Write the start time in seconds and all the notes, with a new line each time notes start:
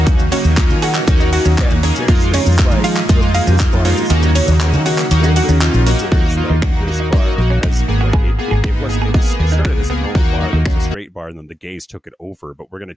Already playing: D#2 C#3 F#3 A#3 C#4 D#4 F#4
0.07 D#4, kick, closed hi-hat, shaker
0.19 muted clean electric guitar stroke, shaker
0.32 A#3 C#4 D#4 F#4 C#5, open hi-hat, shaker
0.44 D#2, shaker
0.57 A#3 C#4 D#4 F4, muted clean electric guitar stroke, kick, clap, closed hi-hat, shaker
0.70 D#3, shaker
0.82 A#3 C#4 D#4 F#4 G#4 F#5, open hi-hat, shaker
0.95 F#4, clap, shaker
1.07 D#2 A#3 C#4 D#4 F#4, kick, closed hi-hat, shaker
1.20 D#4, shaker
1.33 A#3 C#4 D#4 F#4 F#5, muted clean electric guitar stroke, open hi-hat, shaker
1.45 D#2 C#4, shaker
1.58 A#3 C#4 D#4 F#4, kick, clap, closed hi-hat, shaker
1.71 D#2, shaker
1.83 A#3 C#4 D#4 G#4, open hi-hat, shaker
1.96 shaker
2.08 F2 D#3 G#3 A#3 D#4 F4, kick, closed hi-hat, shaker
2.21 muted clean electric guitar stroke, shaker
2.33 G#3 A#3 C#4 D#4 F4 C#5, open hi-hat, shaker
2.46 F2, shaker
2.59 G#3 A#3 D#4 F4, kick, clap, closed hi-hat, shaker
2.71 F3, shaker
2.84 G#3 A#3 D#4 F4 G#4 F5, open hi-hat, shaker
2.96 clap, shaker
3.09 F2 G#3 A#3 D#4 F4, muted clean electric guitar stroke, kick, closed hi-hat, shaker
3.22 shaker
3.34 G#3 A#3 D#4 F4 G#4 F5, open hi-hat, shaker
3.47 F2 C#4, shaker
3.59 G#3 D#4 F4, kick, clap, closed hi-hat, shaker
3.72 F2, shaker
3.85 G#3 A#3 C#4 D#4 F4, open hi-hat, shaker
3.97 shaker
4.10 D#2 C#3 F#3 A#3 C#4 D#4 F#4, closed hi-hat, shaker
4.23 muted clean electric guitar stroke, shaker
4.35 A#3 C#4 D#4 F#4 C#5, open hi-hat, shaker
4.48 D#2, shaker
4.60 A#3 C#4 D#4 F#4, muted clean electric guitar stroke, clap, closed hi-hat, shaker
4.73 D#3, shaker
4.86 A#3 C#4 D#4 F#4 F#5, open hi-hat, shaker
4.98 A#3, clap, shaker
5.11 D#2 A#3 C#4 D#4 F#4, closed hi-hat, shaker
5.23 D#4, shaker
5.36 A#3 C#4 D#4 F#4 F#5, muted clean electric guitar stroke, open hi-hat, shaker
5.49 D#2 C#4, shaker
5.61 A#3 C#4 D#4 F4, clap, closed hi-hat, shaker
5.74 A#1, shaker
5.86 A#3 C#4 D#4 F#4, open hi-hat, shaker
5.99 shaker
6.12 D#2 A#3 D#4 F#4, kick
6.37 A#3 D#4 F4, muted clean electric guitar stroke
6.49 D#2 D#4
6.62 A#3 C#4 D#4 F#4, finger snap, kick
6.87 A#3 D#4 F#4, muted clean electric guitar stroke
7.00 D#4
7.12 A#3 C#4 D#4 F#4, kick
7.38 A#1 A#3 D#4 F#4, muted clean electric guitar stroke
7.50 C#4
7.63 A#1 A#3 D#4, finger snap, kick
7.88 G#1 A#3 B3 G#4, muted clean electric guitar stroke
8.01 F#4
8.13 G#4, kick
8.39 A#3 B3 G#4, muted clean electric guitar stroke
8.51 G#1 G#4
8.64 A#3 B3 D#4 F#4, finger snap, kick
8.89 A#3 B3 G#4, muted clean electric guitar stroke
9.02 G#4
9.14 A#3 B3 D#4 G#4, kick
9.39 D#2 A#3 B3 G#4, muted clean electric guitar stroke
9.52 D#4
9.64 C#2 A#3 B3, finger snap, kick
9.90 A#3 B3 G#4
10.15 D#2 A#3 D#4 F#4, kick
10.40 A#3 D#4 F#4, muted clean electric guitar stroke
10.53 D#2 D#4
10.65 C#4, finger snap, kick
10.91 A#3 D#4 F#4, muted clean electric guitar stroke